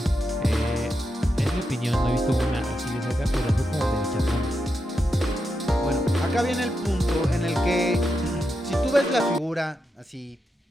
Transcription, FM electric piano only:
X:1
M:4/4
L:1/8
Q:"Swing 16ths" 1/4=128
K:Fdor
V:1 name="FM electric piano"
z8 | [CEFAc]8 | [CEFAc]6- [CEFAc] z | [CDFAB]8 |
[B,DFGB]4- [B,DFGB] [B,DFGd] z [B,DFGB] |]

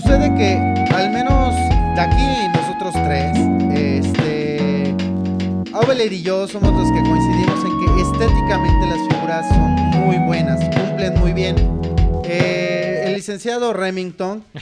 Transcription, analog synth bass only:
X:1
M:4/4
L:1/16
Q:"Swing 16ths" 1/4=73
K:F#mix
V:1 name="Analog synth bass" clef=bass
F,,4 z E,, E,,4- E,, z3 E,,2 | F,,4 z F,, F,,4- F,, z4 z | B,,,4 z C,, C,,4- C,, z3 E,,2 | E,,4 z E,, E,,4- E,, z4 z |]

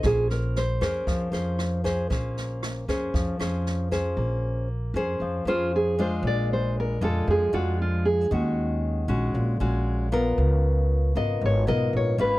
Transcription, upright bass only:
X:1
M:4/4
L:1/8
Q:1/4=116
K:Bbm
V:1 name="Upright bass" clef=bass
B,,,3 F,, F,, F,,3 | B,,,3 F,, F,, F,,3 | B,,,3 F,, F,, F,,3 | B,,,3 F,, F,, F,,3 |
E,,3 B,,, B,,, B,,,3 | D,,3 A,,, A,,, _C,, B,,, A,,, |]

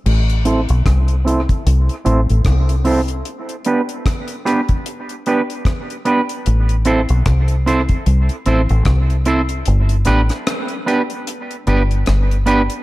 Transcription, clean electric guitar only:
X:1
M:4/4
L:1/8
Q:"Swing 16ths" 1/4=75
K:Am
V:1 name="Clean electric guitar"
z [CEAc] z [CEAc] z [CEAc] z [CEAc] | z [B,DGB] z [B,DGB] z [B,DGB] z [B,DGB] | z [CEAc] z [CEAc] z [CEAc] z [CEAc] | z [B,DGB] z [B,DGB] z [B,DGB] z [B,DGB] |]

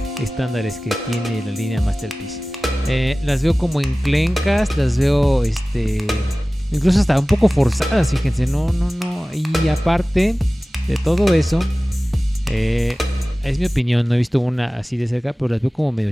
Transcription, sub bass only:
X:1
M:4/4
L:1/16
Q:"Swing 16ths" 1/4=139
K:Cm
V:1 name="Sub bass" clef=bass
z16 | z8 C,,2 G,,,6- | G,,,2 z C,,4- C,, E,,2 G,,, C,,3 C,, G,,,- | G,,,6- G,,, z C,,2 G,,,6- |
G,,,2 z C,,6- C,, B,,,6- | B,,,2 z6 C,,2 G,,,6- | G,,,2 z C,,4- C,, E,,2 G,,, C,,3 C,, G,,,- | G,,,6- G,,, z C,,2 G,,,6 |]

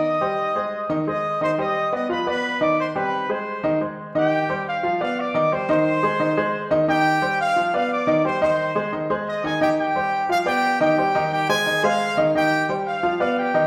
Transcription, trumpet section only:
X:1
M:4/4
L:1/8
Q:1/4=176
K:Cm
V:1 name="Trumpet section"
[ee']4- [ee'] z [ee']2 | [cc'] [ee']2 [ee'] [=B=b] [Bb]2 [dd'] | [cc'] [=B=b]2 [cc']3 z2 | [Gg]3 f2 f [dd']2 |
[cc'] [cc']6 z | [Gg]3 f2 f [dd']2 | [cc'] [cc']3 z2 [ee'] [Aa] | [Gg] [Gg]3 f [Gg]2 [Gg]- |
[Gg]2 [Gg] [Aa]2 f2 z | [Gg]2 z f2 f [Gg]2 |]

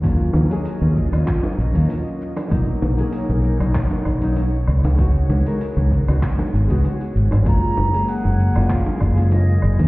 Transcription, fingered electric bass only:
X:1
M:4/4
L:1/16
Q:"Swing 16ths" 1/4=97
K:F#
V:1 name="Fingered electric bass" clef=bass
D,,2 D,, z2 D,, z D,, z2 A,,, D,, z4 | B,,, z B,,, z2 B,,, z B,,, z2 B,,,4 C,, C,,- | C,,2 C,, z2 C,, z C,, z2 G,,, C,, z2 G,,, G,,, | F,,, z F,,, z2 F,,, z F,,, z2 F,,,4 F,,, D,, |]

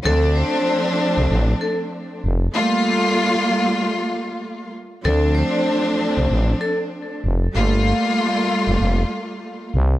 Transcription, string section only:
X:1
M:4/4
L:1/8
Q:"Swing 16ths" 1/4=96
K:Dm
V:1 name="String section"
[F,A,CD]6- [F,A,CD] z | [G,A,B,F]6- [G,A,B,F] z | [F,A,CD]6- [F,A,CD] z | [G,A,B,F]6- [G,A,B,F] z |]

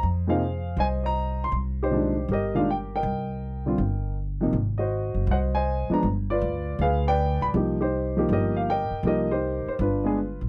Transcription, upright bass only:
X:1
M:4/4
L:1/8
Q:"Swing" 1/4=160
K:Cm
V:1 name="Upright bass" clef=bass
F,,4 C,,4 | C,,4 G,,,4 | C,,4 G,,,4 | A,,,3 _G,,, C,,3 z |
G,,,2 D,,2 D,,3 _D,, | C,,4 G,,,3 z | C,,3 z G,,,3 =B,,, |]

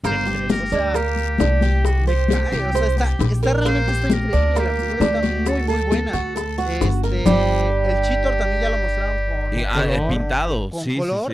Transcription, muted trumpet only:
X:1
M:4/4
L:1/8
Q:1/4=133
K:Gm
V:1 name="Muted trumpet"
c2 B2 G4 | ^F G6 z | c2 B2 G4 | A A6 z |
G8- | G8 |]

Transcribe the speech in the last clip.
DM3. O sea, me cae. O sea, está, está realmente está increíble. La figura está muy, muy buena. Este, el Cheetor también ya lo mostraron con, Y, ah, el color. pintado, con sí, sí, color.